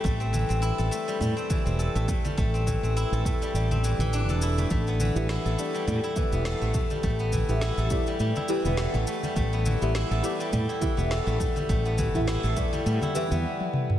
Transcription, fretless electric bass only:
X:1
M:4/4
L:1/16
Q:"Swing 16ths" 1/4=103
K:Ephr
V:1 name="Fretless electric bass" clef=bass
A,,,3 A,,, z A,,, z2 A,, z2 E,,, z A,,, z2 | A,,,3 A,,, z A,,, z2 A,,,3 A,,,2 E,,,3 | A,,,3 A,,, z A,,, z2 A,, z2 E,,, z A,,, z2 | A,,,3 A,,, z A,,, z2 A,, z2 E,,, z A,,, z2 |
A,,,3 A,,, z A,,, z2 A,, z2 E,,, z A,,, z2 | A,,,3 A,,, z A,,, z2 A,, z2 E,, z4 |]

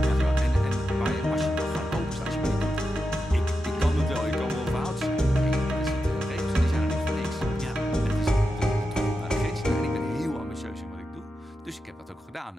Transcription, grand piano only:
X:1
M:4/4
L:1/8
Q:1/4=175
K:Eb
V:1 name="Grand piano"
[G,GB] [E,Ee]2 [G,GB]2 [G,GB]2 [E,Ee] | [E,Ee] [G,GB]2 [G,GB]2 [E,Ee] [G,GB] [E,Ee] | [G,GA] [E,Ee]2 [A,GA]2 [A,GA]2 [E,Ee] | [E,Ee] [G,GB]2 [G,GB]2 [E,Ee] [G,GB] [E,Ee] |
[G,GB] [E,Ee]2 [G,GB]2 [G,GB]2 [E,Ee] | [E,Ee] [G,GB]2 [G,GB]2 [E,Ee] [G,GB] [E,Ee] | [EGA] z [EGA] z [EGA] z [EGA] z | [E,B,CEGB]8- |
[E,B,CEGB]8 |]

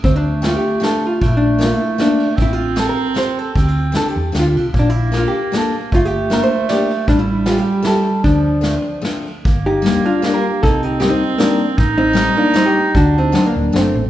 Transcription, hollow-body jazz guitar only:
X:1
M:3/4
L:1/16
Q:"Swing" 1/4=154
K:Dm
V:1 name="Hollow-body jazz guitar"
C D3 F G3 A2 F2 | E D3 F E3 D3 z | E F3 A B3 c2 A2 | G F3 A G3 F3 z |
D E3 F G3 A2 z2 | F G3 B c3 d2 z2 | D E3 F G3 A4 | D8 z4 |
[K:Gm] z2 [EG]4 [DF]2 [DG] [GB]3 | [EA]2 [EG]2 [EG] [CE]3 [B,D]3 z | z2 [CE]4 [B,D]2 [CE] [EG]3 | [D^F]2 [CE]2 [CE] [B,D]3 [A,C]3 z |]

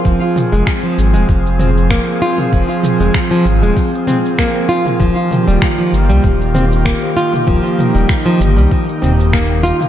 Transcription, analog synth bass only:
X:1
M:4/4
L:1/16
Q:"Swing 16ths" 1/4=97
K:Fm
V:1 name="Analog synth bass" clef=bass
F,,, z2 F,,, z2 A,,, E,,, F,,,4 z4 | F,,, z2 F,,, z2 A,,, E,,, z8 | E,,, z2 E,,, z2 G,,, C,, E,,,4 z4 | E,,, z2 E,,, z2 G,,, C,, z2 E,,,4 z2 |]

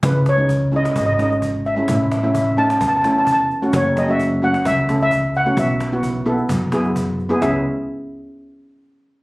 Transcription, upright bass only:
X:1
M:4/4
L:1/8
Q:1/4=130
K:C#m
V:1 name="Upright bass" clef=bass
C,,4 G,,,4 | A,,,4 E,,4 | F,,,4 C,,4 | B,,,4 F,,4 |
C,, z6 z |]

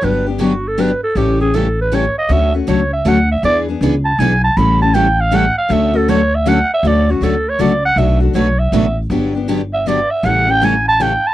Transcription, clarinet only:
X:1
M:3/4
L:1/8
Q:"Swing" 1/4=159
K:D
V:1 name="Clarinet"
B D F A B A | G ^G A B c _e | e A c e f e | d z2 a ^g a |
b a g =f ^f =f | e A c e f e | d F A c d f | e A c e2 z |
z3 e d e | f g ^g a =g a |]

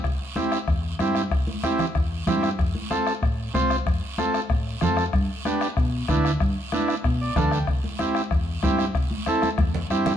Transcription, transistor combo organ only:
X:1
M:4/4
L:1/8
Q:1/4=189
K:C
V:1 name="Transistor combo organ"
z2 [CEG] z3 [CEG] z | z2 [CEG] z3 [CEG] z | z2 [CFA] z3 [CFc] z | z2 [CFA] z3 [CFA] z |
z2 [B,DG] z3 [B,DE] z | z2 [B,DE] z2 d [B,DAf] g | z2 [CEG] z3 [CEG] z | z2 [CEA] z3 [CEG] z |]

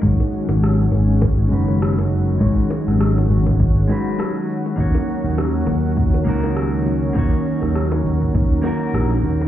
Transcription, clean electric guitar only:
X:1
M:4/4
L:1/8
Q:"Swing 16ths" 1/4=101
K:Abdor
V:1 name="Clean electric guitar"
[A,EGd]4- [A,EGd] [A,EGc]3 | [A,EGd]4- [A,EGd] [A,EGc]3 | [B,EGd]4- [B,EGd] [B,EGB]3 | [B,EGd]4- [B,EGd] [B,EGB]3 |]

